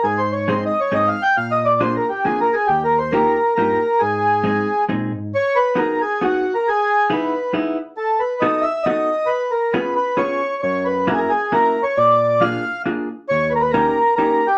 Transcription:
<<
  \new Staff \with { instrumentName = "Accordion" } { \time 3/4 \key aes \major \tempo 4 = 136 \tuplet 3/2 { aes'8 c''8 des''8 c''8 ees''8 des''8 ees''8 f''8 g''8 } | \tuplet 3/2 { f''8 ees''8 d''8 c''8 bes'8 g'8 aes'8 bes'8 aes'8 } | \tuplet 3/2 { g'8 bes'8 c''8 } bes'4 bes'4 | aes'2 r4 |
\key gis \minor cis''8 b'8 ais'8 gis'8 \tuplet 3/2 { fis'4 ais'8 } | gis'4 b'4 r4 | a'8 b'8 dis''8 e''8 dis''4 | b'8 ais'8 b'8 b'8 cis''4 |
cis''8 b'8 ais'32 gis'32 ais'16 gis'8 \tuplet 3/2 { ais'4 cis''8 } | d''4 eis''4 r4 | cis''8 b'32 ais'32 b'16 ais'4 \tuplet 3/2 { ais'4 g'8 } | }
  \new Staff \with { instrumentName = "Hollow-body jazz guitar" } { \time 3/4 \key aes \major r4 <aes c' ees' aes'>8 r8 <aes c' ees' aes'>8 r8 | r4 <bes d' f' aes'>8 r8 <bes d' f' aes'>8 r8 | r4 <bes ees' f' g'>8 r8 <bes ees' f' g'>8 r8 | r4 <aes c' ees' aes'>8 r8 <aes c' ees' aes'>8 r8 |
\key gis \minor r4 <b dis' fis' gis'>8 r8 <b dis' fis' gis'>8 r8 | r4 <b dis' e' gis'>8 r8 <b dis' e' gis'>8 r8 | r4 <b dis' fis' a'>8 r8 <b dis' fis' a'>8 r8 | r4 <b cis' eis' gis'>8 r8 <b cis' eis' gis'>8 r8 |
r4 <ais cis' e' fis'>8 r8 <ais cis' e' fis'>8 r8 | r4 <ais d' eis' gis'>8 r8 <ais d' eis' gis'>8 r8 | r4 <ais cis' dis' g'>8 r8 <ais cis' dis' g'>8 r8 | }
  \new Staff \with { instrumentName = "Tine electric piano" } { \clef bass \time 3/4 \key aes \major aes,2 aes,8 r8 | bes,2 f,8 r8 | ees,2 g,8 r8 | aes,2 bes,8 aes,8 |
\key gis \minor r2. | r2. | r2. | r2. |
fis,2 r4 | ais,2 r4 | dis,2 r4 | }
>>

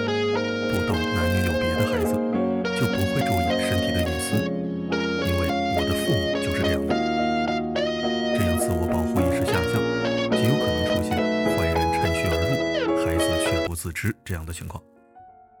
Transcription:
<<
  \new Staff \with { instrumentName = "Lead electric guitar" } { \time 4/4 \key des \major \tempo 4 = 105 aes'8 bes'4 c''2 r8 | r8 bes'8 des''8 f''8 ees''4 des''8. r16 | r8 bes'8 des''8 f''8 ees''4 des''8 ees''8 | f''4 f''8 ees''4. r4 |
r8 bes'4 des''16 des''16 ees''4 ees''16. ges''32 fes''8~ | \key e \major fes''8 gis''8 e''8 e''4 r8 dis''8 e''8 | }
  \new Staff \with { instrumentName = "Upright piano" } { \time 4/4 \key des \major <bes ees' aes' c''>8 <bes ees' aes' c''>8 <bes ees' aes' c''>8 <bes ees' aes' c''>8 <bes ees' aes' c''>8 <bes ees' aes' c''>8 <bes ees' aes' c''>8 <bes ees' aes' c''>8 | <bes des' ges' des''>8 <bes des' ges' des''>8 <bes des' ges' des''>8 <bes des' ges' des''>8 <bes des' ges' c''>8 <bes des' ges' des''>8 <bes des' ges' des''>8 <aes des' f' des''>8~ | <aes des' f' des''>8 <aes des' f' aes'>8 <aes des' f' des''>8 <aes des' f' des''>8 <aes des' f' ees''>8 <aes des' f' des''>8 <aes des' f' des''>8 <aes des' f' des''>8 | <bes f' ges' ees''>8 <bes f' ges' ees''>8 <bes f' ges' ees''>8 <bes f' ges' ees''>8 <bes f' ges' ees''>8 <bes f' ges' ees''>8 <bes f' ges' ees''>8 <bes f' ges' ees''>8 |
<bes des' f' des''>8 <bes des' f' bes'>8 <bes des' f' aes'>8 <bes des' f' des''>8 <a ees' ges' ces''>8 <a ees' ges' ces''>8 <a ees' ges' ces''>8 <a ees' ges' ces''>8 | \key e \major <e' gis' b'>8 <e' gis' b'>8 <e' gis' b'>8 <e' gis' b'>8 <e' gis' b'>8 <e' gis' cis''>8 <e' gis' cis''>8 <e' gis' b'>8 | }
  \new Staff \with { instrumentName = "Upright piano" } { \clef bass \time 4/4 \key des \major <aes,, aes,>2.~ <aes,, aes,>8 r8 | <ges,, ges,>2.~ <ges,, ges,>8 <f,, f,>8~ | <f,, f,>2.~ <f,, f,>8 r8 | <ees, ees>1 |
<bes,, bes,>2 <ces, ces>2 | \key e \major <e, e>1 | }
>>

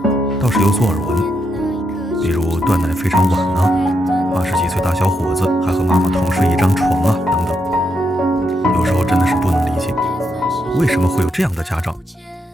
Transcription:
\new Staff \with { instrumentName = "Felt piano" } { \time 6/8 \key fis \major \tempo 4. = 44 << { <cis, cis'>8 gis,4 r4 cis'8 | <fis, ais''>8 cis'4 r4 cis'8 | fis,8 cis4 r4 cis'8 | <b,, b''>8 cis'4 r4 cis'8 | } \\ { <cis'' b''>8 b''8 eis'8 dis'8 eis'8 b''8 | r16 cis''16 fis''16 gis''16 fis''16 cis''16 ais''16 cis''16 ais''16 fis'16 cis''16 fis'16 | ais''16 cis''16 fis''16 gis''16 fis''16 cis''16 ais''16 cis''16 ais''16 fis'16 cis''16 fis'16 | r16 cis''16 fis''16 gis''16 fis''16 cis''16 b''16 cis''16 b''16 fis'16 cis''16 fis'16 | } >> }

